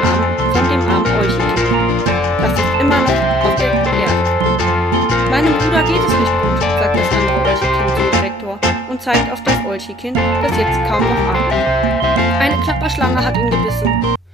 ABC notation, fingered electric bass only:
X:1
M:12/8
L:1/8
Q:3/8=119
K:F
V:1 name="Fingered electric bass" clef=bass
F,,2 C,, F,,3 B,,,3 B,,,3 | F,,,2 C,, F,,,3 C,,3 C,,3 | F,,2 C,, F,,3 B,,,3 B,,,3 | F,,,2 C,, F,,,3 C,,3 C,,3 |
F,, z2 F,, z2 B,,, z B,,, z3 | F,,,2 F,,, C,,2 B,,, C,,3 C,,2 C,, | F,,2 F,, C,,2 F,, B,,,3 B,,,2 B,,, |]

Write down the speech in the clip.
armen, von dem armen Olchi-Kind. Das ist immer noch auf der Erde. Meinem Bruder geht es nicht gut, sagt das andere Olchi-Kind zum Direktor und zeigt auf das Olchi-Kind, das jetzt kaum noch atmet. Eine Klapperschlange hat ihn gebissen.